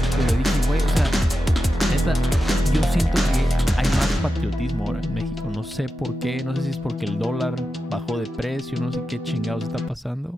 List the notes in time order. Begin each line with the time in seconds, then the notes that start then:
Already playing: E1 E3 B3 E4
0.03 snare, closed hi-hat
0.11 E1, snare, closed hi-hat
0.20 snare, closed hi-hat
0.29 kick, closed hi-hat, shaker
0.46 snare, closed hi-hat
0.54 snare, shaker
0.63 snare, open hi-hat, shaker
0.80 closed hi-hat
0.88 snare, shaker
0.96 kick, snare, closed hi-hat, shaker
1.05 snare, closed hi-hat
1.14 snare, closed hi-hat
1.22 kick, snare, shaker
1.30 snare, closed hi-hat, open hi-hat, shaker
1.39 snare
1.47 E1, kick, closed hi-hat
1.55 snare
1.64 kick, closed hi-hat, shaker
1.73 closed hi-hat
1.81 snare, closed hi-hat
1.89 snare, shaker
1.98 closed hi-hat, open hi-hat, shaker
2.15 closed hi-hat
2.24 snare, shaker
2.32 kick, snare, closed hi-hat, shaker
2.41 snare, closed hi-hat
2.45 snare, closed hi-hat
2.49 snare, closed hi-hat
2.58 shaker
2.65 closed hi-hat, open hi-hat, shaker
2.74 snare
2.83 E1, closed hi-hat
2.91 shaker
3.00 kick, closed hi-hat, shaker
3.17 snare, closed hi-hat
3.25 snare, shaker
3.33 snare, open hi-hat, shaker
3.51 closed hi-hat
3.59 snare, shaker
3.67 kick, snare, closed hi-hat, shaker
3.84 snare, closed hi-hat
3.88 snare, closed hi-hat
3.93 kick, snare, closed hi-hat, shaker
3.98 snare, closed hi-hat
4.01 snare, closed hi-hat, open hi-hat, shaker
4.09 snare, closed hi-hat
4.14 snare, closed hi-hat
4.18 E3 B3 E4, closed hi-hat, sub drop
4.27 shaker
4.35 E3, closed hi-hat, shaker
4.52 E4, closed hi-hat
4.69 E3, closed hi-hat, shaker
4.86 B3, closed hi-hat
5.03 E3, closed hi-hat, shaker
5.20 E3, closed hi-hat
5.37 E4, closed hi-hat, shaker
5.54 closed hi-hat
5.63 shaker
5.71 closed hi-hat, shaker
5.88 closed hi-hat
6.05 E3, closed hi-hat, shaker
6.22 B3, closed hi-hat
6.39 closed hi-hat, shaker
6.56 E3, closed hi-hat
6.64 shaker
6.73 closed hi-hat, shaker
6.90 E3 G4, closed hi-hat
6.98 shaker
7.07 E3, closed hi-hat, shaker
7.24 E4, closed hi-hat
7.41 E3, closed hi-hat, shaker
7.57 B3, closed hi-hat
7.74 E3, closed hi-hat, shaker
7.91 E3, closed hi-hat
8.08 E4, closed hi-hat, shaker
8.25 closed hi-hat
8.34 shaker
8.42 closed hi-hat, shaker
8.59 closed hi-hat
8.76 E3, closed hi-hat, shaker
8.93 B3, closed hi-hat
9.10 closed hi-hat, shaker
9.27 E3, closed hi-hat
9.36 shaker
9.44 closed hi-hat, shaker
9.61 E3 E4, closed hi-hat
9.69 shaker
9.78 E3, closed hi-hat, shaker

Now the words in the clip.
Pero dije, güey, o sea, neta, yo siento que hay más patriotismo ahora en México. No sé por qué, no sé si es porque el dólar bajó de precio, no sé qué chingados está pasando.